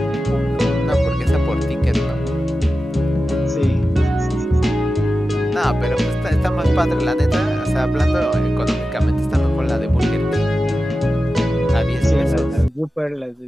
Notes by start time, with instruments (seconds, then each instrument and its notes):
Already playing: picked electric bass G#1, nylon-string guitar C#3 E3 G#3 C#4, reed electric piano G#3 B3 C#4 E4 G#4, synth keys G#4
0.14 snare
0.25 picked electric bass B1, nylon-string guitar E3 G#3 C#4, closed hi-hat
0.59 picked electric bass A#1, nylon-string guitar C#3 E3 G#3 C#4, synth keys B4, snare, closed hi-hat
0.92 picked electric bass B1, nylon-string guitar E3 G#3 C#4, synth keys C#5, kick, closed hi-hat
1.24 picked electric bass C#2, nylon-string guitar C#3 E3 G#3, reed electric piano G#3 C#4 E4, kick, closed hi-hat
1.29 nylon-string guitar C#4, reed electric piano G#4
1.60 nylon-string guitar E3 G#3 C#4, closed hi-hat
1.82 picked electric bass B1, kick
1.93 nylon-string guitar C#3 E3 G#3 C#4, snare, closed hi-hat
2.27 picked electric bass C#2, nylon-string guitar E3 G#3 C#4, closed hi-hat
2.48 closed hi-hat
2.60 nylon-string guitar C#3 E3 G#3 C#4, kick, snare, closed hi-hat
2.94 picked electric bass C#2, nylon-string guitar E3 G#3 C#4, closed hi-hat, high tom
3.16 high tom
3.28 nylon-string guitar C#3 E3 G#3 C#4, closed hi-hat, mid tom
3.62 picked electric bass A#1, nylon-string guitar E3 G#3 C#4, closed hi-hat, floor tom
3.83 floor tom
3.93 picked electric bass B1, nylon-string guitar B2 F#3, reed electric piano G#3 C#4 D#4, synth keys F#4, kick, closed hi-hat
3.97 nylon-string guitar G#3 D#4, reed electric piano F#4
4.29 nylon-string guitar F#3 G#3 D#4, closed hi-hat
4.51 picked electric bass A#1, kick
4.63 nylon-string guitar F#3 G#3 D#4, synth keys G#4, snare, closed hi-hat
4.95 picked electric bass G#1, nylon-string guitar G#3 D#4, closed hi-hat
5.00 nylon-string guitar F#3
5.29 nylon-string guitar B2 F#3 G#3, synth keys G#4, closed hi-hat
5.34 nylon-string guitar D#4
5.52 snare
5.63 picked electric bass B1, nylon-string guitar G#3 D#4, closed hi-hat
5.68 nylon-string guitar F#3
5.83 synth keys B4
5.97 picked electric bass A#1, nylon-string guitar F#3 G#3 D#4, synth keys C#5, snare, closed hi-hat
6.31 picked electric bass B1, nylon-string guitar F#3 G#3 D#4, kick, closed hi-hat
6.63 picked electric bass B1, nylon-string guitar B2 F#3, reed electric piano G#3 C#4 D#4, synth keys B4, kick, closed hi-hat
6.67 nylon-string guitar G#3 D#4, reed electric piano F#4
6.98 nylon-string guitar F#3 G#3 D#4, closed hi-hat
7.20 picked electric bass G#1, kick
7.32 nylon-string guitar B2 F#3 G#3 D#4, synth keys D#5, snare, closed hi-hat
7.65 picked electric bass B1, nylon-string guitar G#3 D#4, closed hi-hat
7.69 nylon-string guitar F#3
7.99 nylon-string guitar B2 F#3 G#3 D#4, synth keys D#5, kick, closed hi-hat
8.22 snare
8.33 picked electric bass B1, nylon-string guitar F#3 G#3 D#4, closed hi-hat
8.66 nylon-string guitar B2 F#3 G#3 D#4, snare, closed hi-hat
8.99 picked electric bass C2, nylon-string guitar F#3 G#3 D#4, kick, closed hi-hat
9.32 picked electric bass C#2, nylon-string guitar C#3 E3 G#3 C#4, reed electric piano G#3 C#4 E4, kick, closed hi-hat
9.37 reed electric piano G#4
9.67 nylon-string guitar E3 G#3 C#4, closed hi-hat
9.89 picked electric bass A#1, kick
9.99 nylon-string guitar C#3 E3 G#3 C#4, synth keys F#4, snare, closed hi-hat
10.33 picked electric bass G#1, nylon-string guitar G#3 C#4, synth keys G#4, closed hi-hat
10.37 nylon-string guitar E3
10.67 nylon-string guitar C#3 E3 G#3 C#4, closed hi-hat
10.90 snare
11.01 picked electric bass B1, nylon-string guitar E3 G#3 C#4, closed hi-hat
11.35 picked electric bass A#1, nylon-string guitar C#3 E3 G#3 C#4, synth keys B4, snare, closed hi-hat
11.68 picked electric bass B1, nylon-string guitar E3 G#3 C#4, synth keys C#5, kick, closed hi-hat
12.01 picked electric bass C#2, nylon-string guitar C#3 E3 G#3 C#4, reed electric piano G#3 C#4 E4, kick, closed hi-hat
12.06 reed electric piano G#4
12.35 nylon-string guitar E3 G#3 C#4, closed hi-hat
12.58 picked electric bass B1, kick